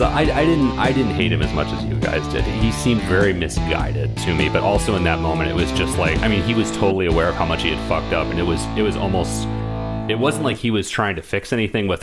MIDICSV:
0, 0, Header, 1, 4, 480
1, 0, Start_track
1, 0, Tempo, 591133
1, 1151, Time_signature, 4, 2, 24, 8
1, 9760, End_track
2, 0, Start_track
2, 0, Title_t, "Distorted electric guitar"
2, 0, Program_c, 0, 30
2, 10, Note_on_c, 0, 50, 104
2, 186, Note_off_c, 0, 50, 0
2, 190, Note_on_c, 0, 48, 94
2, 665, Note_off_c, 0, 48, 0
2, 672, Note_on_c, 0, 50, 112
2, 961, Note_off_c, 0, 50, 0
2, 966, Note_on_c, 0, 45, 72
2, 1113, Note_off_c, 0, 45, 0
2, 1153, Note_on_c, 0, 45, 116
2, 1442, Note_off_c, 0, 45, 0
2, 1459, Note_on_c, 0, 45, 79
2, 1600, Note_off_c, 0, 45, 0
2, 1642, Note_on_c, 0, 50, 103
2, 1926, Note_off_c, 0, 50, 0
2, 1933, Note_on_c, 0, 45, 106
2, 2108, Note_off_c, 0, 45, 0
2, 2117, Note_on_c, 0, 50, 110
2, 2404, Note_off_c, 0, 50, 0
2, 2418, Note_on_c, 0, 43, 109
2, 2590, Note_off_c, 0, 43, 0
2, 2610, Note_on_c, 0, 45, 83
2, 2839, Note_off_c, 0, 45, 0
2, 2905, Note_on_c, 0, 52, 108
2, 3074, Note_off_c, 0, 52, 0
2, 3094, Note_on_c, 0, 45, 77
2, 3321, Note_off_c, 0, 45, 0
2, 3386, Note_on_c, 0, 45, 104
2, 3849, Note_off_c, 0, 45, 0
2, 3870, Note_on_c, 0, 52, 97
2, 4516, Note_off_c, 0, 52, 0
2, 4522, Note_on_c, 0, 48, 112
2, 4805, Note_off_c, 0, 48, 0
2, 4821, Note_on_c, 0, 50, 95
2, 4983, Note_off_c, 0, 50, 0
2, 4987, Note_on_c, 0, 45, 89
2, 5006, Note_on_c, 0, 52, 104
2, 5024, Note_on_c, 0, 57, 108
2, 5592, Note_off_c, 0, 45, 0
2, 5592, Note_off_c, 0, 52, 0
2, 5592, Note_off_c, 0, 57, 0
2, 5759, Note_on_c, 0, 45, 84
2, 5779, Note_on_c, 0, 52, 108
2, 5793, Note_on_c, 0, 57, 92
2, 8546, Note_off_c, 0, 45, 0
2, 8546, Note_off_c, 0, 52, 0
2, 8546, Note_off_c, 0, 57, 0
2, 9760, End_track
3, 0, Start_track
3, 0, Title_t, "Picked electric bass"
3, 0, Program_c, 1, 34
3, 21, Note_on_c, 1, 38, 101
3, 185, Note_off_c, 1, 38, 0
3, 204, Note_on_c, 1, 36, 88
3, 645, Note_off_c, 1, 36, 0
3, 680, Note_on_c, 1, 38, 89
3, 954, Note_off_c, 1, 38, 0
3, 976, Note_on_c, 1, 33, 78
3, 1142, Note_off_c, 1, 33, 0
3, 1164, Note_on_c, 1, 33, 102
3, 1436, Note_off_c, 1, 33, 0
3, 1454, Note_on_c, 1, 33, 84
3, 1621, Note_off_c, 1, 33, 0
3, 1639, Note_on_c, 1, 38, 96
3, 1913, Note_off_c, 1, 38, 0
3, 1940, Note_on_c, 1, 33, 107
3, 2104, Note_off_c, 1, 33, 0
3, 2122, Note_on_c, 1, 38, 98
3, 2395, Note_off_c, 1, 38, 0
3, 2424, Note_on_c, 1, 31, 102
3, 2586, Note_off_c, 1, 31, 0
3, 2593, Note_on_c, 1, 33, 82
3, 2870, Note_off_c, 1, 33, 0
3, 2897, Note_on_c, 1, 40, 100
3, 3062, Note_off_c, 1, 40, 0
3, 3083, Note_on_c, 1, 33, 75
3, 3355, Note_off_c, 1, 33, 0
3, 3383, Note_on_c, 1, 33, 107
3, 3823, Note_off_c, 1, 33, 0
3, 3862, Note_on_c, 1, 40, 96
3, 4484, Note_off_c, 1, 40, 0
3, 4507, Note_on_c, 1, 36, 95
3, 4786, Note_off_c, 1, 36, 0
3, 4810, Note_on_c, 1, 38, 87
3, 4978, Note_off_c, 1, 38, 0
3, 5002, Note_on_c, 1, 33, 88
3, 5163, Note_off_c, 1, 33, 0
3, 5775, Note_on_c, 1, 33, 107
3, 8099, Note_off_c, 1, 33, 0
3, 9760, End_track
4, 0, Start_track
4, 0, Title_t, "Drums"
4, 20, Note_on_c, 9, 36, 103
4, 20, Note_on_c, 9, 49, 64
4, 101, Note_off_c, 9, 36, 0
4, 101, Note_off_c, 9, 49, 0
4, 203, Note_on_c, 9, 36, 103
4, 204, Note_on_c, 9, 49, 79
4, 284, Note_off_c, 9, 36, 0
4, 285, Note_off_c, 9, 49, 0
4, 501, Note_on_c, 9, 49, 70
4, 582, Note_off_c, 9, 49, 0
4, 682, Note_on_c, 9, 49, 83
4, 689, Note_on_c, 9, 38, 108
4, 764, Note_off_c, 9, 49, 0
4, 770, Note_off_c, 9, 38, 0
4, 985, Note_on_c, 9, 49, 62
4, 1066, Note_off_c, 9, 49, 0
4, 1162, Note_on_c, 9, 36, 107
4, 1163, Note_on_c, 9, 49, 87
4, 1243, Note_off_c, 9, 36, 0
4, 1244, Note_off_c, 9, 49, 0
4, 1461, Note_on_c, 9, 49, 61
4, 1542, Note_off_c, 9, 49, 0
4, 1640, Note_on_c, 9, 49, 86
4, 1647, Note_on_c, 9, 38, 116
4, 1721, Note_off_c, 9, 49, 0
4, 1728, Note_off_c, 9, 38, 0
4, 1939, Note_on_c, 9, 36, 103
4, 1942, Note_on_c, 9, 49, 65
4, 2020, Note_off_c, 9, 36, 0
4, 2023, Note_off_c, 9, 49, 0
4, 2119, Note_on_c, 9, 49, 76
4, 2121, Note_on_c, 9, 36, 103
4, 2201, Note_off_c, 9, 49, 0
4, 2202, Note_off_c, 9, 36, 0
4, 2424, Note_on_c, 9, 49, 59
4, 2505, Note_off_c, 9, 49, 0
4, 2602, Note_on_c, 9, 49, 72
4, 2608, Note_on_c, 9, 38, 120
4, 2683, Note_off_c, 9, 49, 0
4, 2689, Note_off_c, 9, 38, 0
4, 2899, Note_on_c, 9, 36, 107
4, 2899, Note_on_c, 9, 49, 60
4, 2981, Note_off_c, 9, 36, 0
4, 2981, Note_off_c, 9, 49, 0
4, 3082, Note_on_c, 9, 36, 91
4, 3082, Note_on_c, 9, 49, 79
4, 3163, Note_off_c, 9, 36, 0
4, 3164, Note_off_c, 9, 49, 0
4, 3381, Note_on_c, 9, 49, 62
4, 3462, Note_off_c, 9, 49, 0
4, 3560, Note_on_c, 9, 49, 85
4, 3567, Note_on_c, 9, 38, 121
4, 3641, Note_off_c, 9, 49, 0
4, 3648, Note_off_c, 9, 38, 0
4, 3858, Note_on_c, 9, 49, 58
4, 3860, Note_on_c, 9, 36, 116
4, 3939, Note_off_c, 9, 49, 0
4, 3941, Note_off_c, 9, 36, 0
4, 4040, Note_on_c, 9, 49, 76
4, 4121, Note_off_c, 9, 49, 0
4, 4345, Note_on_c, 9, 49, 68
4, 4426, Note_off_c, 9, 49, 0
4, 4532, Note_on_c, 9, 38, 61
4, 4613, Note_off_c, 9, 38, 0
4, 4668, Note_on_c, 9, 47, 65
4, 4749, Note_off_c, 9, 47, 0
4, 4821, Note_on_c, 9, 45, 93
4, 4902, Note_off_c, 9, 45, 0
4, 4917, Note_on_c, 9, 38, 90
4, 4998, Note_off_c, 9, 38, 0
4, 5001, Note_on_c, 9, 36, 115
4, 5007, Note_on_c, 9, 38, 89
4, 5082, Note_off_c, 9, 36, 0
4, 5088, Note_off_c, 9, 38, 0
4, 5778, Note_on_c, 9, 36, 114
4, 5781, Note_on_c, 9, 57, 89
4, 5859, Note_off_c, 9, 36, 0
4, 5862, Note_off_c, 9, 57, 0
4, 9760, End_track
0, 0, End_of_file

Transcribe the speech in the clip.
I, I didn't i didn't hate him as much as you guys did he seemed very misguided to me but also in that moment it was just like i mean he was totally aware of how much he had fucked up and it was it was almost it wasn't like he was trying to fix anything with